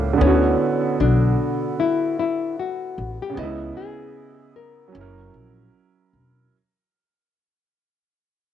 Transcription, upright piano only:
0, 0, Header, 1, 2, 480
1, 0, Start_track
1, 0, Tempo, 789474
1, 125, Time_signature, 4, 2, 24, 8
1, 5190, End_track
2, 0, Start_track
2, 0, Title_t, "Upright piano"
2, 0, Program_c, 0, 0
2, 0, Control_c, 0, 64, 127
2, 0, Note_on_c, 0, 45, 65
2, 0, Note_on_c, 0, 55, 57
2, 0, Note_on_c, 0, 58, 74
2, 0, Note_on_c, 0, 61, 62
2, 82, Note_on_c, 0, 50, 70
2, 87, Note_off_c, 0, 45, 0
2, 100, Note_off_c, 0, 55, 0
2, 108, Note_on_c, 0, 59, 66
2, 114, Note_off_c, 0, 61, 0
2, 127, Note_off_c, 0, 58, 0
2, 131, Control_c, 0, 64, 0
2, 135, Note_on_c, 0, 64, 64
2, 162, Note_on_c, 0, 66, 78
2, 238, Control_c, 0, 64, 127
2, 1999, Note_off_c, 0, 50, 0
2, 2003, Note_on_c, 0, 49, 77
2, 2012, Note_off_c, 0, 59, 0
2, 2026, Note_off_c, 0, 64, 0
2, 2030, Note_on_c, 0, 59, 65
2, 2039, Note_off_c, 0, 66, 0
2, 2051, Control_c, 0, 64, 0
2, 2059, Note_on_c, 0, 75, 66
2, 2085, Note_on_c, 0, 64, 79
2, 2143, Control_c, 0, 64, 127
2, 2964, Note_off_c, 0, 49, 0
2, 2965, Note_on_c, 0, 54, 65
2, 2978, Note_off_c, 0, 59, 0
2, 2992, Note_on_c, 0, 61, 65
2, 2993, Note_off_c, 0, 75, 0
2, 3006, Note_off_c, 0, 64, 0
2, 3013, Control_c, 0, 64, 0
2, 3018, Note_on_c, 0, 64, 62
2, 3044, Note_on_c, 0, 70, 75
2, 3118, Control_c, 0, 64, 127
2, 3925, Note_off_c, 0, 54, 0
2, 3939, Note_off_c, 0, 61, 0
2, 3952, Note_off_c, 0, 64, 0
2, 3965, Note_off_c, 0, 70, 0
2, 3974, Control_c, 0, 64, 0
2, 5190, End_track
0, 0, End_of_file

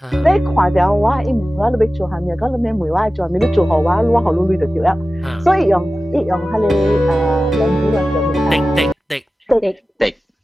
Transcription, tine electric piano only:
0, 0, Header, 1, 2, 480
1, 0, Start_track
1, 0, Key_signature, 2, "major"
1, 0, Tempo, 821918
1, 75, Time_signature, 4, 2, 24, 8
1, 5211, End_track
2, 0, Start_track
2, 0, Title_t, "Tine electric piano"
2, 0, Program_c, 0, 4
2, 69, Note_on_c, 0, 62, 45
2, 72, Note_on_c, 0, 50, 45
2, 73, Note_on_c, 0, 66, 43
2, 74, Note_on_c, 0, 38, 50
2, 79, Note_on_c, 0, 73, 49
2, 174, Control_c, 0, 64, 127
2, 1969, Note_off_c, 0, 62, 0
2, 1970, Note_off_c, 0, 50, 0
2, 1971, Note_off_c, 0, 38, 0
2, 1971, Note_off_c, 0, 66, 0
2, 1973, Note_off_c, 0, 73, 0
2, 1991, Note_on_c, 0, 64, 54
2, 1995, Note_on_c, 0, 40, 49
2, 1995, Note_on_c, 0, 52, 55
2, 1995, Note_on_c, 0, 67, 47
2, 2000, Note_on_c, 0, 74, 58
2, 2004, Control_c, 0, 64, 0
2, 2115, Control_c, 0, 64, 127
2, 3170, Note_off_c, 0, 64, 0
2, 3172, Note_off_c, 0, 67, 0
2, 3174, Note_off_c, 0, 74, 0
2, 3191, Note_on_c, 0, 64, 36
2, 3193, Note_on_c, 0, 67, 35
2, 3196, Note_on_c, 0, 74, 37
2, 3892, Note_off_c, 0, 40, 0
2, 3892, Note_off_c, 0, 52, 0
2, 3911, Note_on_c, 0, 62, 62
2, 3913, Note_off_c, 0, 64, 0
2, 3914, Note_off_c, 0, 67, 0
2, 3914, Note_on_c, 0, 38, 50
2, 3914, Note_on_c, 0, 50, 49
2, 3914, Note_on_c, 0, 66, 51
2, 3916, Note_off_c, 0, 74, 0
2, 3917, Note_on_c, 0, 73, 62
2, 3922, Control_c, 0, 64, 0
2, 4038, Control_c, 0, 64, 127
2, 4369, Note_off_c, 0, 62, 0
2, 4370, Note_off_c, 0, 66, 0
2, 4372, Note_off_c, 0, 73, 0
2, 4392, Note_on_c, 0, 62, 53
2, 4394, Note_on_c, 0, 66, 50
2, 4397, Note_on_c, 0, 73, 62
2, 4849, Note_off_c, 0, 62, 0
2, 4851, Note_off_c, 0, 66, 0
2, 4852, Note_off_c, 0, 73, 0
2, 4871, Note_on_c, 0, 62, 53
2, 4873, Note_on_c, 0, 66, 49
2, 4876, Note_on_c, 0, 73, 54
2, 5211, Note_off_c, 0, 38, 0
2, 5211, Note_off_c, 0, 50, 0
2, 5211, Note_off_c, 0, 62, 0
2, 5211, Note_off_c, 0, 66, 0
2, 5211, Note_off_c, 0, 73, 0
2, 5211, End_track
0, 0, End_of_file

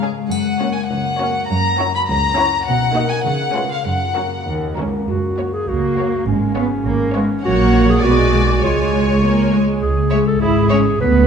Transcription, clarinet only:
0, 0, Header, 1, 2, 480
1, 0, Start_track
1, 0, Key_signature, 6, "major"
1, 0, Tempo, 594059
1, 254, Time_signature, 2, 2, 24, 8
1, 9105, End_track
2, 0, Start_track
2, 0, Title_t, "Clarinet"
2, 0, Program_c, 0, 71
2, 4109, Note_on_c, 0, 66, 54
2, 4470, Note_on_c, 0, 68, 57
2, 4482, Note_off_c, 0, 66, 0
2, 4591, Note_on_c, 0, 66, 59
2, 4603, Note_off_c, 0, 68, 0
2, 5062, Note_off_c, 0, 66, 0
2, 5067, Note_on_c, 0, 61, 59
2, 5997, Note_off_c, 0, 61, 0
2, 6019, Note_on_c, 0, 66, 74
2, 6380, Note_on_c, 0, 68, 72
2, 6392, Note_off_c, 0, 66, 0
2, 6492, Note_off_c, 0, 68, 0
2, 6496, Note_on_c, 0, 66, 73
2, 6962, Note_off_c, 0, 66, 0
2, 6982, Note_on_c, 0, 65, 57
2, 7686, Note_off_c, 0, 65, 0
2, 7931, Note_on_c, 0, 68, 63
2, 8269, Note_off_c, 0, 68, 0
2, 8294, Note_on_c, 0, 69, 56
2, 8411, Note_off_c, 0, 69, 0
2, 8416, Note_on_c, 0, 68, 64
2, 8884, Note_off_c, 0, 68, 0
2, 8892, Note_on_c, 0, 71, 76
2, 9105, Note_off_c, 0, 71, 0
2, 9105, End_track
0, 0, End_of_file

